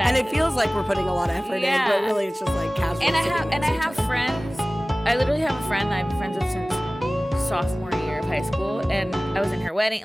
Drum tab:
CC |--------|x-------|--------|--------|
HH |xxxx----|xxxxxxxo|xxxxxxxo|xxxxxxxo|
CP |--------|--x---x-|--x---x-|--x---x-|
SD |--o-o---|--o---o-|--o---o-|--o---o-|
BD |oo--o---|oo--oo--|oo--oo--|oo--oo--|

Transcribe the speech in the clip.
And it feels like we're putting a lot of effort Yeah. in, but really it's just like casual. and I have and I have other. friends. I literally have a friend that I've been friends with since sophomore year of high school, and I was in her wedding.